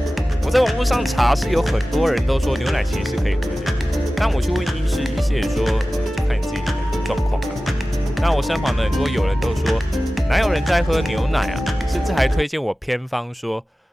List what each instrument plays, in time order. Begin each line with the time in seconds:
Already playing: fm bass D2, analog synth pad A3 D4 F4 C5, bansuri D5
0.06 high bongo, cabasa
0.17 fm bass D2, nylon-string guitar D4, bansuri F5, finger snap, kick, low bongo, cabasa
0.31 clap, high bongo, cabasa
0.43 nylon-string guitar D4, low bongo, cabasa
0.55 finger snap, high conga, cabasa
0.67 fm bass A1, nylon-string guitar A3, kick, clap, low bongo, cabasa
0.93 nylon-string guitar C4, low bongo, high conga, low conga, cabasa
1.06 finger snap, cabasa
1.18 nylon-string guitar D5, kick, low bongo, high conga, low conga, cabasa
1.31 high conga
1.42 fm bass A1, nylon-string guitar A4, finger snap, low bongo, cabasa
1.56 fm bass A1, high conga, cabasa
1.67 nylon-string guitar A3, kick, clap, low bongo, cabasa
1.80 finger snap, high conga, cabasa
1.93 nylon-string guitar C4, low bongo, cabasa
2.06 cabasa
2.17 fm bass D2, nylon-string guitar D4, finger snap, kick, low bongo, cabasa
2.31 high bongo
2.43 nylon-string guitar D4, low bongo, cabasa
2.55 finger snap, high conga, cabasa
2.67 nylon-string guitar G4, kick, clap, low bongo, cabasa
2.93 nylon-string guitar A4, low bongo, high conga, low conga, cabasa
3.06 finger snap, cabasa
3.18 nylon-string guitar D4, kick, low bongo, cabasa
3.32 high bongo
3.42 nylon-string guitar D4, finger snap, low bongo, cabasa
3.56 high conga, cabasa
3.67 nylon-string guitar A3, kick, clap, low bongo, high conga, low conga, cabasa
3.81 fm bass D2, finger snap, cabasa
3.93 nylon-string guitar D4, low bongo, cabasa
4.06 high bongo, cabasa
4.17 fm bass D2, nylon-string guitar D4, finger snap, kick, low bongo, cabasa
4.31 clap, high bongo, cabasa
4.42 nylon-string guitar D4, low bongo, cabasa
4.56 finger snap, high conga, cabasa
4.68 fm bass A1, nylon-string guitar A3, kick, clap, low bongo, cabasa
4.92 nylon-string guitar C4, low bongo, high conga, low conga, cabasa
5.06 finger snap, cabasa
5.17 nylon-string guitar D5, kick, low bongo, high conga, low conga, cabasa
5.30 high conga
5.42 fm bass A1, nylon-string guitar D4, finger snap, low bongo, cabasa
5.56 fm bass A1, nylon-string guitar A4, high conga, cabasa
5.67 nylon-string guitar A4, kick, clap, low bongo, cabasa
5.81 finger snap, high conga, cabasa
5.93 nylon-string guitar D5, low bongo, cabasa
6.06 nylon-string guitar A4, cabasa
6.18 fm bass G1, analog synth pad G3 D4, nylon-string guitar D4, bansuri G5, finger snap, kick, low bongo, cabasa
6.30 high bongo
6.37 bansuri A#5
6.43 nylon-string guitar D4, bansuri A5 A#5, low bongo, cabasa
6.56 finger snap, high conga, cabasa
6.67 nylon-string guitar D4, bansuri A#5, kick, clap, low bongo, cabasa
6.93 nylon-string guitar A4, low bongo, low conga, cabasa
7.06 finger snap, cabasa
7.17 nylon-string guitar D4, bansuri A5, kick, low bongo, cabasa
7.32 high bongo
7.42 nylon-string guitar D4, bansuri G5, finger snap, low bongo, cabasa
7.56 high conga, cabasa
7.67 nylon-string guitar A3, kick, clap, low bongo, high conga, low conga, cabasa
7.81 fm bass G1, finger snap, cabasa
7.93 nylon-string guitar D4, low bongo, high conga, cabasa
8.06 high bongo, cabasa
8.17 fm bass G1, nylon-string guitar D4, bansuri A5, finger snap, kick, low bongo, cabasa
8.31 clap, high bongo, cabasa
8.43 nylon-string guitar D4, bansuri A#5, low bongo, cabasa
8.56 finger snap, high conga, cabasa
8.67 fm bass D2, nylon-string guitar A3, bansuri C6, kick, clap, low bongo, cabasa
8.92 nylon-string guitar C4, low bongo, high conga, low conga, cabasa
9.06 finger snap, cabasa
9.17 nylon-string guitar D5, bansuri A#5, kick, low bongo, high conga, low conga, cabasa
9.31 high conga
9.42 fm bass D2, nylon-string guitar A4, bansuri A5, finger snap, low bongo, cabasa
9.56 fm bass D2, high conga, cabasa
9.67 nylon-string guitar A3, kick, clap, low bongo, cabasa
9.81 finger snap, high conga, cabasa
9.93 nylon-string guitar C4, low bongo, cabasa
10.06 cabasa
10.17 fm bass C2, analog synth pad C4 E4 C5, nylon-string guitar D4, bansuri E5, finger snap, kick, low bongo, cabasa
10.31 high bongo
10.42 nylon-string guitar D4, bansuri G5, low bongo, cabasa
10.56 finger snap, high conga, cabasa
10.67 nylon-string guitar D4, bansuri A5, kick, clap, low bongo, cabasa
10.86 bansuri A5
10.93 nylon-string guitar A4, bansuri G5, low bongo, high conga, low conga, cabasa
11.06 finger snap, cabasa
11.18 nylon-string guitar D4, kick, low bongo, cabasa
11.31 high bongo
11.42 nylon-string guitar D4, finger snap, low bongo, cabasa
11.56 high conga, cabasa
11.67 nylon-string guitar A3, kick, clap, low bongo, high conga, low conga, cabasa
11.81 fm bass C2, finger snap, cabasa
11.92 nylon-string guitar D4, low bongo, cabasa
12.06 high bongo, cabasa
12.18 fm bass C2, nylon-string guitar D4, finger snap, kick, low bongo, cabasa
12.31 clap, high bongo, cabasa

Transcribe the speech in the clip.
我在网络上查，是有很多人都说牛奶其实是可以喝的，但我去问医师，医师也说，嗯，就看你自己的状况啊。那我身旁的很多友人都说，哪有人在喝牛奶啊？甚至还推荐我偏方，说